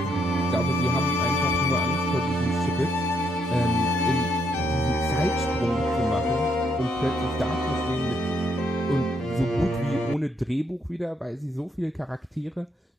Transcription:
0.07 cello F2, viola D4, violin A4 D6
0.62 viola D4, violin A4
1.17 cello F2
1.71 viola D4, violin A4
2.27 cello F2, violin A5
2.83 viola D4, violin A4
3.39 cello F2, violin A5
3.97 viola D4, violin A4
4.54 cello D#2, violin G5
5.10 viola C4, violin A#4
5.65 cello D#2, violin F5
6.23 viola C4, violin A#4
6.80 cello D#2, viola C4, violin F#4 D#5
7.38 viola C4, violin F#4
7.97 cello F2, viola A3, violin G4
8.57 viola A3, violin G4 C5
9.20 cello A#2, viola A#3, violin F4 D5
9.86 viola A#3, violin F4

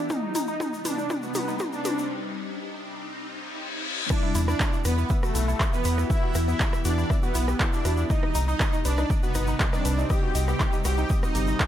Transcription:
Already playing: riser
0.10 ambient pad C3 G3 D4 D#4, supersaw synth D#4, synth pluck D#4, kick, mid tom, shaker
0.23 synth pluck D#4
0.35 synth pluck D#4, open hi-hat, mid tom, shaker
0.47 supersaw synth D#4, synth pluck D#4, shaker
0.60 synth pluck D#4, kick, mid tom, shaker
0.73 synth pluck D#4, shaker
0.85 supersaw synth D4, synth pluck B4, open hi-hat, mid tom, shaker
0.98 synth pluck D#4, shaker
1.10 synth pluck D#5, kick, mid tom, shaker
1.23 supersaw synth B3, synth pluck F#4, shaker
1.35 synth pluck D#4, open hi-hat, mid tom, shaker
1.48 synth pluck D#4, shaker
1.59 synth pluck D#4, kick, mid tom, shaker
1.73 analog synth pad C3 G3 C4, supersaw synth D4, synth pluck D#4, shaker
1.85 synth pluck B4, open hi-hat, mid tom, shaker
1.98 synth pluck D#4, shaker
2.10 ambient pad C4
3.10 reverse cymbal
4.10 ambient pad E3 B3 F#4 G4, supersaw synth D4, synth pluck E4 E5, analog polysynth D5, kick, cross-stick, crash, shaker
4.23 synth pluck E4 E5
4.35 analog synth bass E2, synth pluck E4 E5, open hi-hat, shaker
4.48 supersaw synth D4, synth pluck E4 E5, analog polysynth D5, cross-stick, shaker
4.60 synth pluck E4 E5, kick, clap, shaker
4.73 synth pluck E4 E5, shaker
4.85 analog synth bass E2, supersaw synth B3, synth pluck B4 B5, analog polysynth B4, cross-stick, open hi-hat, shaker
4.98 synth pluck E4 E5, shaker
5.10 synth pluck E5 E6, kick, shaker
5.23 supersaw synth A3, synth pluck F#4 F#5, analog polysynth A4, cross-stick, shaker
5.35 analog synth bass B1, synth pluck E4 E5, open hi-hat, shaker
5.48 synth pluck E4 E5, shaker
5.60 synth pluck E4 E5, kick, cross-stick, clap, shaker
5.73 analog synth pad E3 B3 E4, supersaw synth B3, synth pluck E4 E5, analog polysynth B4, shaker
5.84 analog synth bass E2, synth pluck B4 B5, open hi-hat, shaker
5.98 synth pluck E4 E5, cross-stick, shaker
6.10 supersaw synth E4, ambient pad E4, analog polysynth E5, synth pluck E5 E6, kick, shaker
6.23 synth pluck F#4 F#5
6.35 analog synth bass E2, synth pluck E5 E6, cross-stick, open hi-hat, shaker
6.48 synth pluck B3 B4, supersaw synth E4, analog polysynth E5, shaker
6.60 synth pluck E4 E5, kick, clap, shaker
6.73 synth pluck E4 E5, cross-stick, shaker
6.85 analog synth bass E2, supersaw synth D4, synth pluck F#4 F#5, analog polysynth D5, open hi-hat, shaker
6.98 synth pluck E4 E5, shaker
7.10 synth pluck E5 E6, kick, cross-stick, shaker
7.23 supersaw synth B3, synth pluck F#4 F#5, analog polysynth B4, shaker
7.35 analog synth bass B1, synth pluck E4 E5, open hi-hat, shaker
7.48 synth pluck G4 G5, cross-stick, shaker
7.60 synth pluck E4 E5, kick, clap, shaker
7.73 analog synth pad E3 B3 E4, supersaw synth D4, synth pluck E4 E5, analog polysynth D5, shaker
7.85 analog synth bass E2, synth pluck F#4 F#5, cross-stick, open hi-hat, shaker
7.97 synth pluck E4 E5, shaker
8.10 ambient pad C3 G3 D#4, supersaw synth D#4, synth pluck D#4 D#5, analog polysynth D#5, kick, shaker
8.23 synth pluck D#4 D#5, cross-stick
8.35 analog synth bass C2, synth pluck D#4 D#5, open hi-hat, shaker
8.48 supersaw synth D#4, synth pluck D#4 D#5, analog polysynth D#5, shaker
8.60 synth pluck D#4 D#5, kick, cross-stick, clap, shaker
8.73 synth pluck D#4 D#5, shaker
8.85 analog synth bass C2, supersaw synth D4, synth pluck B4 B5, analog polysynth D5, open hi-hat, shaker
8.97 synth pluck D#4 D#5, cross-stick, shaker
9.10 synth pluck D#5 D#6, kick, shaker
9.23 supersaw synth B3, synth pluck F#4 F#5, analog polysynth B4, shaker
9.35 analog synth bass G1, synth pluck D#4 D#5, cross-stick, open hi-hat, shaker
9.47 synth pluck D#4 D#5, shaker
9.60 kick, clap, shaker
9.73 analog synth pad C3 G3 C4, supersaw synth D4, synth pluck D#4 D#5, analog polysynth D5, cross-stick, shaker
9.85 analog synth bass C2, synth pluck B4 B5, open hi-hat, shaker
9.98 synth pluck D#4 D#5, shaker
10.10 supersaw synth G4, synth pluck D#5 D#6, analog polysynth G5, kick, cross-stick, shaker
10.23 synth pluck F#4 F#5
10.35 analog synth bass C2, synth pluck D#5 D#6, open hi-hat, shaker
10.48 synth pluck B3 B4, supersaw synth G4, analog polysynth G5, cross-stick, shaker
10.60 synth pluck D#4, kick, clap, shaker
10.73 synth pluck D#4 D#5, shaker
10.85 analog synth bass C2, synth pluck F#4 F#5, supersaw synth G4, analog polysynth G5, cross-stick, open hi-hat, shaker
10.98 synth pluck D#4 D#5, shaker
11.10 synth pluck D#5 D#6, kick, shaker
11.23 supersaw synth D#4, synth pluck F#4 F#5, analog polysynth D#5, cross-stick, shaker
11.35 analog synth bass G1, synth pluck G4 G5, open hi-hat, shaker
11.47 synth pluck D#4 D#5, shaker
11.60 synth pluck G4, kick, cross-stick, clap, shaker

